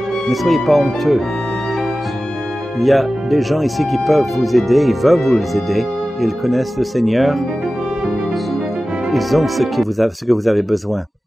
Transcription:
0.00 0.35 A#1 soft
0.00 0.41 G3 soft
0.00 0.41 G#3 soft
0.00 0.36 G4 medium
0.00 0.40 G4 medium
0.00 0.11 C#5 soft
0.11 0.39 C#5 soft
0.11 0.38 C#6 medium
0.38 1.19 B1 soft
0.38 1.22 D4 medium
0.38 1.23 F4 soft
0.38 0.66 B5 medium
0.67 1.11 G3 soft
0.67 0.94 G5 medium
0.94 1.19 F4 soft
0.94 1.19 D5 soft
0.94 1.02 A5 medium
1.21 2.02 A#1 soft
1.21 2.06 E4 soft
1.21 2.04 G4 medium
1.21 1.78 A#5 medium
1.49 1.94 G3 soft
1.77 2.02 E4 soft
1.77 2.02 C5 soft
1.77 2.06 G5 medium
2.04 2.86 G#2 soft
2.04 2.12 F4 medium
2.04 2.87 F4 soft
2.04 2.88 G#5 medium
2.32 2.77 G#3 soft
2.32 2.62 D#4 soft
2.61 2.90 F4 soft
2.61 2.86 F4 soft
2.61 2.86 C5 soft
2.88 3.70 A#1 soft
2.88 3.70 G4 soft
2.88 3.15 G4 medium
3.15 3.61 G3 soft
3.15 3.43 F4 soft
3.44 3.69 F4 soft
3.44 3.52 G4 soft
3.44 3.69 C#5 soft
3.71 4.55 C2 soft
3.71 4.58 F4 soft
3.71 4.29 G5 medium
4.01 4.46 G#3 soft
4.28 4.54 F4 soft
4.28 4.54 C5 soft
4.28 4.56 F5 medium
4.56 5.41 C2 soft
4.56 5.42 G4 soft
4.56 5.45 A#4 soft
4.56 4.64 E5 soft
4.86 5.32 A#3 soft
4.86 5.13 C5 soft
5.14 5.41 G4 soft
5.14 5.41 C5 soft
5.14 5.43 E5 medium
5.43 7.15 F2 soft
5.43 6.73 G#4 soft
5.43 6.99 G#4 soft
5.43 6.30 F5 soft
5.73 6.20 C5 soft
6.02 6.49 G#3 soft
6.32 6.61 A#3 soft
6.61 7.08 G#3 soft
6.91 7.19 C5 soft
7.18 8.01 F2 soft
7.18 7.35 C4 medium
7.18 8.05 G5 soft
7.33 7.56 C3 soft
7.33 7.47 C#4 medium
7.47 7.70 G#3 soft
7.47 7.53 D#4 medium
7.61 7.84 F4 soft
7.61 7.67 F4 medium
7.75 8.05 G4 medium
7.75 7.98 C5 soft
7.90 8.04 G#4 soft
8.03 8.86 G#2 soft
8.03 8.84 G#3 medium
8.03 8.17 F4 medium
8.03 8.88 F5 soft
8.18 8.40 F3 soft
8.18 8.24 G4 medium
8.31 8.54 G#3 soft
8.31 8.37 F4 medium
8.46 8.60 C#4 medium
8.46 8.69 F4 soft
8.60 8.66 D#4 medium
8.60 8.83 C5 soft
8.74 8.80 F4 medium
8.74 8.88 G#4 soft
8.88 9.83 G2 soft
8.88 9.73 C4 medium
8.88 9.02 E4 medium
8.88 9.73 G5 soft
9.01 9.24 G3 soft
9.01 9.08 F4 medium
9.16 9.38 A#3 soft
9.16 9.22 E4 medium
9.30 9.36 D4 medium
9.30 9.52 G4 soft
9.44 9.59 E4 medium
9.44 9.66 E5 soft
9.58 9.74 C4 medium
9.58 9.80 A#4 soft
9.71 9.83 A#3 medium
9.71 9.83 D4 medium
9.71 9.83 G5 soft
9.71 9.83 A5 soft

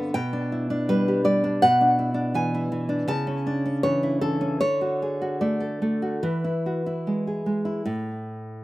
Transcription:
0.00 0.13 G2 medium
0.00 0.17 D3 medium
0.00 0.16 B3 medium
0.00 0.17 C4 soft
0.00 0.17 D4 soft
0.00 0.13 F5 medium
0.14 1.59 B2 medium
0.14 0.87 G5 loud
0.33 0.69 D4 medium
0.52 1.43 E4 soft
0.70 1.43 D4 medium
0.89 1.23 G3 medium
0.89 1.24 B4 medium
1.08 1.64 G4 medium
1.24 1.63 G3 medium
1.24 1.61 D5 medium
1.44 1.63 D4 medium
1.62 3.07 B2 medium
1.62 2.34 F#5 loud
1.81 2.13 D4 medium
1.99 2.35 E4 medium
2.14 2.88 D4 medium
2.34 2.71 E3 medium
2.34 3.08 G#5 medium
2.54 3.11 E4 medium
2.72 3.11 E3 medium
2.89 3.10 D4 medium
3.08 4.57 C#3 medium
3.08 3.82 A5 loud
3.27 3.64 C#4 medium
3.47 4.61 D4 medium
3.66 4.40 C#4 medium
3.83 4.21 E3 medium
3.83 4.21 C#5 loud
4.03 4.62 E4 medium
4.21 4.62 E3 medium
4.21 4.60 A4 medium
4.41 4.62 C#4 medium
4.61 6.19 D3 medium
4.61 5.37 C#5 loud
4.81 5.20 F#4 soft
5.02 5.60 G#4 soft
5.22 6.01 F#4 medium
5.41 5.81 A3 medium
5.41 6.20 D5 medium
5.60 6.22 A4 soft
5.82 6.24 A3 medium
6.02 6.24 F#4 soft
6.23 7.84 E3 medium
6.23 7.27 B4 medium
6.44 6.85 E4 soft
6.66 7.89 F#4 soft
6.86 7.64 E4 soft
7.07 7.45 G#3 soft
7.27 7.88 G#4 soft
7.46 7.85 G#3 soft
7.65 7.87 E4 soft
7.85 8.63 A2 medium

